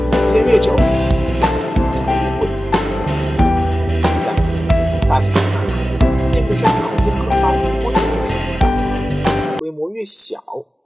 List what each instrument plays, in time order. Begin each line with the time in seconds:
Already playing: analog synth bass B1, upright piano G2 D3 D4 G4 A4 B4 D5, tonewheel organ G3 A3 B3
0.12 upright piano D4 G4 A4 B4, snare, clap, closed hi-hat
0.46 analog synth bass B1, upright piano D4 G4 A4 B4, open hi-hat
0.62 closed hi-hat
0.78 analog synth bass C2, tonewheel organ E3 G3 C4, upright piano E3 G3 C4 E4 E5, kick, crash
0.95 open hi-hat
1.10 kick, hi-hat pedal, open hi-hat
1.27 analog synth bass B1, hi-hat pedal, open hi-hat
1.43 upright piano A4 A5, snare, clap, hi-hat pedal, open hi-hat
1.45 clap
1.60 hi-hat pedal, open hi-hat
1.76 analog synth bass C2, upright piano E3 G3 C4, kick, hi-hat pedal, open hi-hat
1.92 hi-hat pedal, open hi-hat
2.08 upright piano G4 G5, hi-hat pedal, open hi-hat
2.26 hi-hat pedal
2.41 analog synth bass G1, hi-hat pedal, open hi-hat
2.58 open hi-hat
2.72 upright piano A4 A5, snare, clap, hi-hat pedal, open hi-hat
2.91 hi-hat pedal, open hi-hat
3.06 analog synth bass D2, snare, hi-hat pedal, open hi-hat
3.23 hi-hat pedal, open hi-hat
3.39 analog synth bass E2, upright piano E3 G3 B3 G4 G5, tonewheel organ B3, kick, hi-hat pedal, open hi-hat
3.56 hi-hat pedal, open hi-hat
3.72 hi-hat pedal, open hi-hat
3.87 analog synth bass E2, hi-hat pedal, open hi-hat
4.04 upright piano G5, snare, clap, hi-hat pedal, open hi-hat
4.05 upright piano G4, clap
4.21 hi-hat pedal, open hi-hat
4.38 analog synth bass E2, kick, hi-hat pedal, open hi-hat
4.54 hi-hat pedal, open hi-hat
4.69 upright piano E4 E5, kick, hi-hat pedal, open hi-hat
4.86 hi-hat pedal, open hi-hat
5.02 analog synth bass G2, kick, hi-hat pedal, open hi-hat
5.20 hi-hat pedal, open hi-hat
5.35 snare, clap, hi-hat pedal, open hi-hat
5.37 clap
5.52 hi-hat pedal, open hi-hat
5.67 analog synth bass B1, hi-hat pedal, open hi-hat
5.84 hi-hat pedal, open hi-hat
6.00 analog synth bass C2, upright piano E3 G3 C4 E4 E5, tonewheel organ G3 C4, kick, hi-hat pedal, open hi-hat
6.18 hi-hat pedal, open hi-hat
6.33 kick, hi-hat pedal, open hi-hat
6.49 analog synth bass B1, hi-hat pedal, open hi-hat
6.65 upright piano A4 A5, snare, clap, hi-hat pedal, open hi-hat
6.68 clap
6.83 hi-hat pedal, open hi-hat
6.98 analog synth bass C2, kick, hi-hat pedal, open hi-hat
7.15 hi-hat pedal, open hi-hat
7.30 upright piano G4 G5, hi-hat pedal, open hi-hat
7.48 hi-hat pedal, open hi-hat
7.63 analog synth bass A1, hi-hat pedal, open hi-hat
7.80 hi-hat pedal, open hi-hat
7.95 upright piano A4 A5, snare, clap, hi-hat pedal, open hi-hat
7.97 clap
8.13 hi-hat pedal
8.29 analog synth bass F1, snare, hi-hat pedal, open hi-hat
8.45 open hi-hat
8.61 analog synth bass G1, upright piano D3 G3 B3 G4 G5, tonewheel organ D3 B3, kick, hi-hat pedal, open hi-hat
8.78 hi-hat pedal, open hi-hat
8.94 hi-hat pedal, open hi-hat
9.10 analog synth bass G1, hi-hat pedal, open hi-hat
9.25 upright piano G4 G5, snare, clap, hi-hat pedal, open hi-hat
9.28 clap
9.43 hi-hat pedal